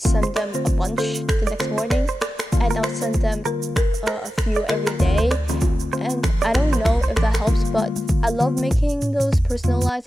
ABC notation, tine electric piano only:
X:1
M:4/4
L:1/16
Q:"Swing 16ths" 1/4=97
K:Gm
V:1 name="Tine electric piano"
[D,A,CF] z2 [D,A,CF]3 [D,A,CF]2 z2 [D,A,CF] z4 z | [D,G,B,F]6 [D,G,B,F]2 z6 [D,G,B,F]2 | [D,A,CF] z2 [D,A,CF]3 [D,A,CF]2 z2 [D,A,CF] z4 z | [D,G,B,F]6 [D,G,B,F]2 z6 [D,G,B,F]2 |]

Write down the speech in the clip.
send them a bunch the next morning, and I'll send them uh, a few every day, and I don't know if that helps, but I love making those personalized